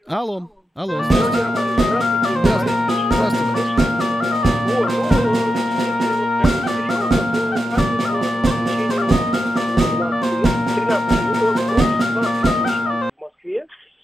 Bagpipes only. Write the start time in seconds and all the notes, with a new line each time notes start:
0.89 A#2 A#3 C5
0.99 D5
1.12 D#5
1.35 F5
1.57 D5
1.79 D#5
2.01 F5
2.25 D5
2.36 C5
2.46 A#4
2.63 C5
2.67 A#4
2.89 G#4
3.11 A#4
3.54 D5
3.78 F5
4.01 D5
4.21 F5
4.32 D#5
4.43 D5
4.84 C5 F5
5.10 A#4
5.18 C5
5.24 A#4
6.45 F5
6.63 D5 G5
6.90 F5
7.01 D#5
7.11 F5
7.52 F5 G5
7.78 D5
8.05 D#5 F5
8.14 D5
8.47 C5 D5
8.91 C5
8.98 D5 F5
9.11 D#5
9.34 F5
9.57 D5
9.79 D#5
10.02 F5
10.12 D5
10.23 C5
10.45 A#4
11.57 C5
11.69 D5
11.80 D#5
12.02 F5
12.26 D5
12.43 F5
12.47 D#5
12.65 G5
12.69 F5
12.86 D5 D#5
13.02 C5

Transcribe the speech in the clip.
Алло. Алло, здравствуйте. Георгий Романович, здравствуйте. Здравствуйте. Борисович, здравствуйте, Борис. Вот, ну, э, если вот прям серьезно, то каждый год в течение уже 12 лет, 13 лет, о, вру, 16 лет я живу в Москве,